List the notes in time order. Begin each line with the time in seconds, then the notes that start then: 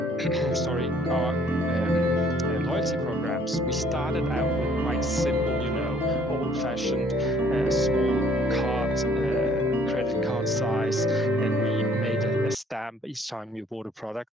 Already playing: C4 C5 D5
0.10 A3 E4
0.23 F2 F3 A4 C5
0.37 C3 A4
0.51 E3 F4 E5
0.65 C3 F4
0.78 A3 D4 A4
0.92 D3 F4
1.06 E3 C5 E5
1.20 C4 F4
1.33 C3 C4 A4
1.47 A3 D4
1.61 C4 C5 E5
1.75 A3 E4
1.89 F3 C5
2.02 C3 A4
2.16 E3 F4 E5
2.30 C3 F4
2.43 A3 D4 A4
2.57 D3 F4
2.71 E3 C5 E5
2.85 C4 F4
2.99 C3 C4 A4
3.12 A3 D4
3.26 C4 C5 E5
3.40 A3 E4
3.53 D2 F3 F4 C5
3.67 C3 A4
3.81 E3 F4 E5
3.95 C3 F4
4.08 A3 D4 A4
4.22 D3 F4
4.36 E3 C5 E5
4.49 C4 F4
4.62 C3 C4 A4
4.76 A3 D4
4.90 C4 C5 E5
5.04 A3 E4
5.18 F3 C5
5.31 C3 A4
5.46 E3 F4 E5
5.60 C3 F4
5.73 A3 D4 A4
5.87 D3 F4
6.01 E3 C5 E5
6.14 C4 F4
6.28 C3 C4 A4
6.42 A3 D4
6.56 C4 C5 E5
6.70 A3 E4
6.83 C2 G3 E4 A#4 C5
6.98 C3 A#4
7.11 E3 G4 D5
7.25 C3 G4
7.39 A#3 D4 G4
7.53 D3 G4
7.66 E3 C5 D5
7.80 C4 G4
7.94 C3 C4 G4
8.08 A#3 D4
8.22 C4 C5 D5
8.36 A#3 E4
8.49 G3 A#4 C5
8.63 C3 A#4
8.76 E3 G4 D5
8.90 C3 G4
9.05 A#3 D4 G4
9.18 D3 G4
9.32 E3 C5 D5
9.45 C4 G4
9.59 C3 C4 G4
9.72 A#3 D4
9.86 C4 C5 D5
10.00 A#3 E4
10.14 A2 G3 C4 A4 C5
10.28 C3 A4
10.42 E3 G4 D5
10.56 C3 G4
10.69 A3 D4 G4
10.84 G4
10.97 E3 C5 D5
11.11 C4 G4
11.24 C3 C4 G4
11.38 A3 D4
11.51 C4 C5 D5
11.65 A3 E4
11.78 G3 A4 C5
11.93 C3 A4
12.06 E3 G4 D5
12.20 C3 G4
12.34 A3 D4 G4
12.48 G4